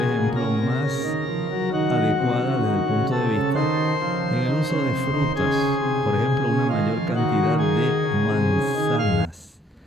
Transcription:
0.00 0.29 G#4 medium
0.14 0.33 A#2 medium
0.36 0.55 C#3 medium
0.36 1.69 A#4 loud
0.59 0.78 C3 medium
0.82 1.01 C#3 medium
1.04 1.24 D#3 medium
1.28 1.47 F3 medium
1.51 1.70 F#3 medium
1.73 2.11 D#3 medium
1.73 3.06 F#4 loud
2.19 2.38 C3 medium
2.41 2.61 C#3 medium
2.65 2.84 D#3 medium
2.88 3.07 C#3 medium
3.12 3.30 C3 medium
3.12 3.49 A4 medium
3.34 3.53 C#3 medium
3.55 3.93 D#3 medium
3.55 5.32 C5 loud
4.02 4.39 F3 medium
4.46 4.65 D#3 medium
4.69 4.88 C#3 medium
4.90 5.09 C3 medium
5.12 5.32 D#3 medium
5.35 5.74 C#3 medium
5.35 6.67 G#4 loud
5.82 6.00 C3 medium
6.04 6.23 A#2 medium
6.26 6.45 C3 medium
6.48 6.67 C#3 medium
6.69 6.89 D#3 medium
6.69 7.08 F4 loud
6.93 7.12 F3 medium
7.16 8.03 D#3 medium
7.16 7.54 F#4 loud
7.59 8.95 G#4 loud
8.05 8.25 C#3 medium
8.30 8.50 C3 medium
8.51 8.72 C#3 medium
8.75 8.96 D#3 medium
8.98 9.19 G#2 medium
8.98 9.25 F5 loud
9.22 9.25 A#2 medium

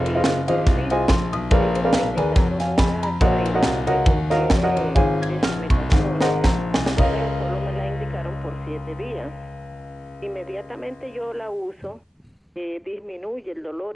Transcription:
0.00 0.18 F1 loud
0.06 ride bell medium
0.15 0.37 F4 medium
0.15 0.37 G#4 medium
0.15 0.37 C5 medium
0.15 0.37 D#5 medium
0.15 0.37 F5 medium
0.24 0.48 F#1 loud
0.24 snare loud
0.24 ride bell medium
0.48 0.64 G#1 medium
0.48 0.76 F4 medium
0.48 0.75 G#4 medium
0.48 0.76 C5 medium
0.48 0.76 D#5 medium
0.48 0.76 F5 loud
0.48 ride bell medium
0.66 1.03 C2 loud
0.66 kick loud
0.66 snare soft
0.66 ride bell medium
0.90 1.10 F4 medium
0.90 1.10 G#4 medium
0.90 1.10 C5 medium
0.90 1.10 D#5 medium
0.90 1.11 G#5 loud
0.90 ride bell medium
1.08 1.30 A#1 medium
1.08 1.31 C6 medium
1.08 kick medium
1.08 snare loud
1.08 ride bell medium
1.33 1.49 B1 medium
1.33 1.73 D#6 medium
1.33 ride bell medium
1.51 1.87 A#1 loud
1.51 2.13 A#2 medium
1.51 1.75 G#4 medium
1.51 1.76 A#4 medium
1.51 1.76 B4 medium
1.51 1.76 D5 medium
1.51 1.76 F5 loud
1.51 kick loud
1.51 ride bell medium
1.75 ride bell medium
1.84 2.06 G#4 medium
1.84 2.06 A#4 medium
1.84 2.06 B4 medium
1.84 2.06 D5 medium
1.84 2.07 F5 loud
1.93 2.18 B1 medium
1.93 snare loud
1.93 ride bell medium
2.17 2.33 D#2 loud
2.17 2.45 G#4 medium
2.17 2.45 A#4 medium
2.17 2.45 B4 medium
2.17 2.45 D5 medium
2.17 2.45 G#5 medium
2.17 ride bell medium
2.36 2.72 F2 loud
2.36 kick loud
2.36 snare soft
2.36 ride bell medium
2.60 2.77 F5 medium
2.60 2.77 G#5 medium
2.60 snare soft
2.60 ride bell medium
2.78 3.15 F2 loud
2.78 3.00 G#5 medium
2.78 3.01 B5 medium
2.78 kick loud
2.78 snare loud
2.78 ride bell medium
3.03 3.43 A#5 medium
3.03 3.20 B5 medium
3.03 ride bell medium
3.21 3.57 A#1 loud
3.21 3.84 A#2 medium
3.21 3.45 F#4 medium
3.21 3.45 A#4 medium
3.21 3.45 C#5 medium
3.21 3.46 D#5 medium
3.21 3.45 F#5 loud
3.21 kick loud
3.21 ride bell medium
3.46 ride bell medium
3.54 3.76 F#4 medium
3.54 3.76 A#4 medium
3.54 3.76 C#5 medium
3.54 3.77 D#5 medium
3.54 3.77 F#5 loud
3.63 3.84 C2 loud
3.63 snare loud
3.63 ride bell medium
3.87 4.04 C#2 medium
3.87 4.15 F#4 medium
3.87 4.15 A#4 medium
3.87 4.15 C#5 medium
3.87 4.16 D#5 medium
3.87 4.16 F#5 loud
3.87 ride bell medium
4.06 4.44 D#2 loud
4.06 kick loud
4.06 ride bell medium
4.30 4.51 F#4 medium
4.30 4.51 A#4 medium
4.30 4.51 C#5 medium
4.30 4.51 D#5 medium
4.30 4.51 F5 loud
4.30 snare soft
4.30 ride bell medium
4.50 4.72 F2 loud
4.50 kick loud
4.50 snare loud
4.50 ride bell medium
4.63 4.86 F#4 medium
4.63 4.86 A#4 medium
4.63 4.87 C#5 medium
4.63 4.87 D#5 medium
4.63 4.87 F#5 loud
4.76 4.93 A1 medium
4.76 ride bell medium
4.95 5.36 G#1 loud
4.95 5.66 G#2 medium
4.95 5.22 F4 medium
4.95 5.22 G#4 medium
4.95 5.23 C#5 medium
4.95 5.23 F5 medium
4.95 5.23 G#5 loud
4.95 kick loud
4.95 ride bell medium
5.22 5.42 G#6 medium
5.22 ride bell medium
5.43 5.66 A#1 medium
5.43 5.69 F6 medium
5.43 snare loud
5.43 ride bell medium
5.70 5.92 C2 medium
5.70 6.18 C#6 medium
5.70 kick loud
5.70 ride bell medium
5.92 6.44 G#1 loud
5.92 6.70 G#2 medium
5.92 kick loud
5.92 snare medium
6.20 6.44 G#4 medium
6.20 6.45 A#4 medium
6.20 6.45 C5 medium
6.20 6.45 D#5 medium
6.20 6.45 F#5 loud
6.20 snare medium
6.44 6.74 A#1 loud
6.44 6.73 A#5 medium
6.44 kick medium
6.44 snare loud
6.73 6.95 C2 medium
6.73 7.27 G#5 medium
6.73 snare loud
6.86 snare loud
6.97 11.45 C#2 loud
6.97 11.45 C#2 medium
6.97 11.43 A#4 medium
6.97 11.44 C#5 medium
6.97 11.45 D#5 medium
6.97 kick loud
6.97 crash medium
7.01 11.47 F5 loud

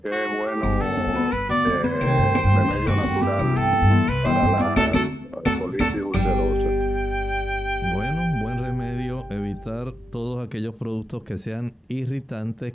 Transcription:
0.12 0.48 F#4 medium
0.46 0.82 G4 medium
0.62 0.80 G1 medium
0.62 0.97 G3 medium
0.62 0.97 B3 medium
0.62 0.98 F#4 medium
0.62 high conga soft
0.62 claves medium
0.80 1.05 D2 medium
0.80 1.14 F#4 medium
0.80 1.34 A4 medium
0.80 high conga soft
0.97 1.14 G3 soft
0.97 1.14 B3 soft
0.97 1.13 F#4 medium
0.97 high conga medium
1.06 1.23 D2 medium
1.14 1.32 B3 medium
1.14 1.31 F#4 medium
1.14 1.48 B4 medium
1.32 1.49 G1 medium
1.32 1.49 B4 medium
1.32 muted steel-string acoustic guitar stroke medium
1.32 high conga soft
1.32 claves medium
1.49 1.66 D2 medium
1.49 1.67 B3 medium
1.49 1.66 F#4 medium
1.49 1.83 F#4 medium
1.49 1.82 D5 loud
1.49 high conga soft
1.67 2.00 D2 medium
1.67 2.00 G3 soft
1.67 2.01 B3 soft
1.67 high conga medium
1.84 2.89 C5 medium
1.84 2.01 C5 medium
1.84 high conga medium
2.01 2.17 C2 loud
2.01 2.35 C3 medium
2.01 2.34 D#3 medium
2.01 2.35 A3 medium
2.01 2.34 C4 medium
2.01 2.35 C4 medium
2.01 2.36 G4 medium
2.01 high conga soft
2.01 claves medium
2.18 2.43 G2 medium
2.18 high conga soft
2.35 2.52 D#3 soft
2.35 2.52 A3 soft
2.35 2.52 C4 soft
2.35 2.69 G4 medium
2.35 2.51 G4 medium
2.35 high conga medium
2.35 claves medium
2.44 2.60 G2 loud
2.52 2.69 D#3 medium
2.52 2.69 A3 medium
2.52 2.69 C4 medium
2.52 2.69 G4 medium
2.52 high conga soft
2.69 2.86 C2 medium
2.69 2.87 D#4 medium
2.69 muted steel-string acoustic guitar stroke medium
2.69 high conga soft
2.86 3.03 G2 medium
2.86 3.02 D#3 medium
2.86 3.03 A3 medium
2.86 3.03 C4 medium
2.86 3.21 C4 medium
2.86 3.23 F#4 medium
2.86 3.03 G4 medium
2.86 high conga soft
2.86 claves medium
3.03 3.37 G2 medium
3.03 3.37 D#3 soft
3.03 3.38 A3 soft
3.03 3.38 C4 soft
3.03 3.38 G4 soft
3.03 high conga medium
3.21 3.55 E4 medium
3.21 3.58 G4 medium
3.21 high conga medium
3.38 3.55 C2 medium
3.38 3.72 C3 medium
3.38 3.72 E3 medium
3.38 3.73 G3 medium
3.38 3.73 B3 medium
3.38 3.73 E4 medium
3.38 high conga soft
3.38 claves medium
3.56 3.80 G2 medium
3.56 3.90 G4 medium
3.56 4.10 A4 medium
3.56 high conga soft
3.73 3.90 E3 soft
3.73 3.90 G3 medium
3.73 3.90 B3 soft
3.73 3.89 E4 soft
3.73 high conga medium
3.82 3.98 G2 loud
3.90 4.06 E3 medium
3.90 4.07 G3 medium
3.90 4.07 B3 medium
3.90 4.07 E4 medium
3.90 4.24 C5 medium
4.08 4.24 C2 medium
4.08 4.27 B4 medium
4.08 muted steel-string acoustic guitar stroke medium
4.08 high conga soft
4.08 claves medium
4.24 4.41 G2 medium
4.24 4.40 E3 medium
4.24 4.41 G3 medium
4.24 4.41 B3 medium
4.24 4.41 E4 medium
4.24 4.58 G4 medium
4.24 4.63 C5 medium
4.24 high conga soft
4.42 4.75 G2 medium
4.42 4.75 E3 soft
4.42 4.76 B3 medium
4.42 high conga medium
4.59 4.76 D5 medium
4.59 high conga medium
4.76 4.89 D2 medium
4.76 4.87 F#3 medium
4.76 4.87 A3 loud
4.76 4.87 D4 medium
4.76 4.88 F#4 medium
4.76 4.85 A4 loud
4.76 4.87 A4 medium
4.76 high conga medium
4.76 claves medium
4.93 5.06 D2 medium
4.93 5.05 F#3 medium
4.93 5.05 A3 loud
4.93 5.04 D4 medium
4.93 5.05 D4 medium
4.93 5.05 F#4 medium
4.93 5.05 A4 medium
4.93 5.02 A4 medium
4.93 high conga medium
4.93 claves medium
5.45 5.58 D2 medium
5.45 5.57 F#3 medium
5.45 5.56 A3 medium
5.45 5.56 D4 loud
5.45 5.56 D4 medium
5.45 5.56 F#4 medium
5.45 5.54 A4 medium
5.45 5.56 A4 medium
5.45 high conga medium
5.45 claves medium
5.79 5.92 D2 medium
5.79 5.91 F#3 medium
5.79 5.91 A3 medium
5.79 5.91 D4 medium
5.79 5.91 F#4 medium
5.79 5.88 A4 medium
5.79 5.91 A4 medium
5.79 high conga medium
5.79 claves medium
6.14 10.29 G1 medium
6.14 10.29 G3 medium
6.14 10.33 G3 medium
6.14 10.35 B3 medium
6.14 10.29 D4 medium
6.14 10.30 G4 medium
6.14 9.67 G5 medium
6.14 low conga medium
6.14 claves medium

